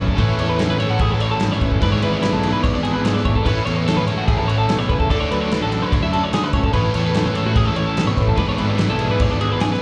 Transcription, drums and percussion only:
0.08 kick
0.18 kick, crash
0.39 crash
0.59 snare, crash
0.80 crash
0.99 kick, crash
1.20 crash
1.40 snare, crash
1.52 snare
1.61 kick, crash
1.72 kick
1.82 kick, crash
2.02 crash
2.23 snare, crash
2.43 crash
2.64 kick, crash
2.85 crash
3.05 snare, crash
3.17 snare
3.25 kick, crash
3.36 kick
3.46 kick, crash
3.67 crash
3.88 snare, crash
4.08 crash
4.28 kick, crash
4.49 crash
4.69 snare, crash
4.80 snare
4.90 kick, crash
5.00 kick
5.10 kick, crash
5.32 crash
5.52 snare, crash
5.72 crash
5.92 kick, crash
6.13 crash
6.33 snare, crash
6.53 kick, crash
6.64 kick
6.73 kick, crash
6.94 crash
7.14 snare, crash
7.35 crash
7.56 kick, crash
7.76 crash
7.97 snare, crash
8.17 kick, crash
8.28 kick
8.37 kick, crash
8.58 crash
8.78 snare, crash
8.99 crash
9.20 kick, crash
9.41 crash
9.60 snare, crash
9.73 snare

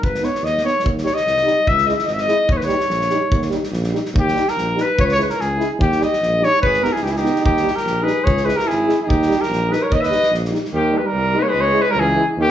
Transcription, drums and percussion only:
0.03 kick
0.15 snare
0.24 snare
0.35 snare
0.46 snare
0.58 snare
0.67 snare
0.80 snare
0.86 kick
0.98 snare
1.06 snare
1.17 snare
1.27 snare
1.37 snare
1.47 snare
1.67 kick
1.78 snare
1.89 snare
1.99 snare
2.08 snare
2.18 snare
2.28 snare
2.49 kick
2.61 snare
2.69 snare
2.80 snare
2.90 snare
3.01 snare
3.10 snare
3.32 kick
3.42 snare
3.51 snare
3.64 snare
3.73 snare
3.84 snare
3.95 snare
4.05 snare
4.16 kick
4.28 snare
4.37 snare
4.48 snare
4.58 snare
4.78 snare
4.99 kick
5.09 snare
5.20 snare
5.30 snare
5.41 snare
5.60 snare
5.81 kick
5.92 snare
6.02 snare
6.13 snare
6.23 snare
6.43 snare
6.63 kick
6.74 snare
6.85 snare
6.96 snare
7.06 snare
7.16 snare
7.26 snare
7.36 snare
7.46 kick
7.57 snare
7.68 snare
7.77 snare
7.87 snare
8.07 snare
8.27 kick
8.37 snare
8.49 snare
8.59 snare
8.70 snare
8.89 snare
9.10 kick
9.22 snare
9.31 snare
9.43 snare
9.53 snare
9.73 snare
9.92 kick
10.04 snare
10.12 snare
10.23 snare
10.34 snare
10.45 snare
10.55 snare
10.65 snare

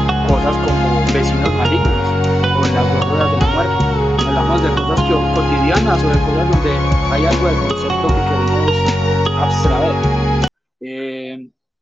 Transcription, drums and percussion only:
0.29 kick, ride
0.68 ride
1.07 snare, ride
1.46 ride
1.66 ride
1.85 kick, ride
2.24 ride
2.63 snare, ride
3.02 ride
3.41 kick, ride
3.80 ride
4.19 snare, ride
4.58 ride
4.78 ride
4.97 ride
5.36 ride
5.75 snare, ride
5.95 ride
6.14 kick, ride
6.53 kick, ride
6.92 kick, ride
7.31 snare, ride
7.70 ride
7.90 ride
8.09 kick, ride
8.48 ride
8.86 snare, ride
9.25 ride
9.64 kick, ride
10.04 ride
10.42 snare, ride

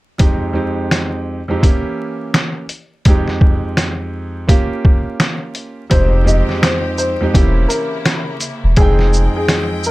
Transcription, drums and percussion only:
0.19 kick, closed hi-hat
0.91 snare, closed hi-hat
1.63 kick, closed hi-hat
2.34 snare, closed hi-hat
2.69 closed hi-hat
3.05 kick, closed hi-hat
3.28 snare
3.41 kick
3.77 snare, closed hi-hat
4.49 kick, closed hi-hat
4.85 kick
5.20 snare, closed hi-hat
5.55 closed hi-hat
5.91 kick, closed hi-hat
6.28 shaker
6.49 snare
6.63 snare, closed hi-hat
6.98 shaker
7.34 kick, closed hi-hat
7.70 closed hi-hat, shaker
8.06 snare, closed hi-hat
8.41 closed hi-hat, shaker
8.76 kick, closed hi-hat
8.99 snare
9.13 shaker
9.48 snare, closed hi-hat
9.84 shaker

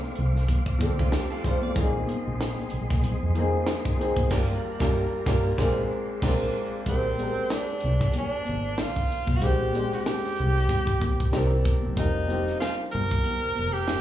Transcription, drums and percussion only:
0.02 high conga
0.15 closed hi-hat, muted conga, low conga
0.36 snare
0.48 kick, closed hi-hat, muted conga, high conga, low conga
0.66 kick
0.80 kick, closed hi-hat, muted conga, high conga
0.99 kick
1.12 snare, closed hi-hat
1.44 kick, closed hi-hat
1.62 high conga
1.75 kick, closed hi-hat, low conga
2.07 closed hi-hat, high conga
2.39 snare, closed hi-hat, muted conga
2.57 high conga
2.70 closed hi-hat, low conga
2.90 kick, snare
3.03 closed hi-hat, high conga, low conga
3.34 closed hi-hat, muted conga, high conga
3.66 snare, closed hi-hat, muted conga
3.85 kick
4.01 closed hi-hat
4.16 kick, high conga
4.30 kick, snare, crash
4.80 kick, snare
5.26 kick, snare
5.58 kick, snare
6.22 kick, snare, crash
6.86 kick, closed hi-hat, low conga
7.17 closed hi-hat, high conga
7.50 snare, closed hi-hat
7.80 closed hi-hat, muted conga, low conga
8.01 kick, snare
8.13 closed hi-hat, high conga, low conga
8.45 closed hi-hat, muted conga, high conga
8.78 snare, closed hi-hat
8.96 kick
9.10 closed hi-hat, muted conga
9.27 kick, high conga
9.41 kick, closed hi-hat, low conga
9.73 closed hi-hat, high conga
9.92 snare
10.06 snare, closed hi-hat
10.24 snare
10.36 closed hi-hat, muted conga, low conga
10.57 snare
10.69 kick, closed hi-hat, high conga, low conga
10.87 kick
11.00 kick, closed hi-hat, high conga
11.20 kick
11.33 snare, closed hi-hat, muted conga
11.64 kick, closed hi-hat, muted conga
11.81 high conga
11.96 kick, closed hi-hat, low conga
12.27 closed hi-hat, high conga
12.47 snare
12.62 snare, closed hi-hat
12.91 closed hi-hat, muted conga, low conga
13.11 kick
13.24 closed hi-hat, muted conga, high conga, low conga
13.55 closed hi-hat, high conga
13.88 snare, closed hi-hat

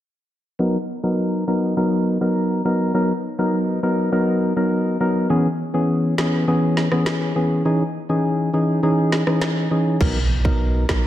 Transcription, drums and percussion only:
6.18 snare
6.77 snare
6.92 cross-stick
7.06 snare
9.12 snare
9.27 cross-stick
9.41 snare
10.01 kick, crash
10.45 kick
10.89 kick, snare

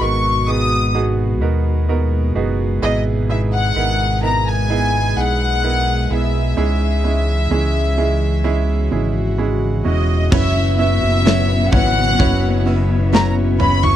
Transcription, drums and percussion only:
10.32 kick, floor tom, crash
11.27 snare
11.72 kick, floor tom
12.20 kick, floor tom
13.15 snare
13.60 floor tom
13.83 floor tom

